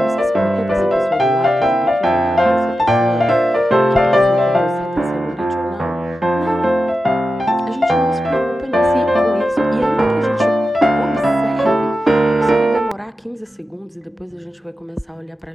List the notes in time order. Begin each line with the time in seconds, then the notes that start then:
Already playing: A3 C4 F4 C5 E5
0.18 A#4 D5
0.35 G2 C5 E5
0.69 B4 D5
0.77 G3 B3 F4
0.91 C5 E5
1.12 F5
1.19 C3 E5 G5
1.44 D5 F5
1.62 A#3 C4 E4 E5 G5
1.87 D5 F5
2.03 F2 E5 G5
2.38 C5 F5
2.45 A3 C4 F4
2.80 A5
2.87 A#2 D5 G5
3.21 F5
3.28 A#3 D4 F4 C5 E5
3.54 A#4 D5
3.71 C3 A3 C4 F4 A4 C5
3.96 D5 F5
4.13 C3 G3 C4 G4 D5
4.38 C5 E5
4.55 F3 C5 F5
4.97 D2 D3
5.39 F2 F3
5.80 E2 E3
6.22 F2 F3 C5
6.47 A4
6.64 A3 C4 F4 C5
6.88 E5
7.05 C2 C3 F5
7.40 G5
7.47 A3 C4 F4 A5
7.82 F5
7.90 E2 E3 G5
8.25 E5
8.32 A#3 C4 G4 C5
8.73 F2 F3 D5
9.08 C5
9.15 A3 C4 F4 D5
9.40 C5
9.57 D2 D3 C5
9.82 A4
9.98 A1 A2 A#4
10.23 C5
10.40 A3 D4 F4 D5
10.75 E5
10.81 D2 D3 F5
11.17 D5
11.23 C#2 C#3 E5
11.59 C#5
11.65 A3 E4 G4 A4
12.07 D2 D3 A#4
12.41 A4
12.48 A3 D4 F4 A#4
12.75 A4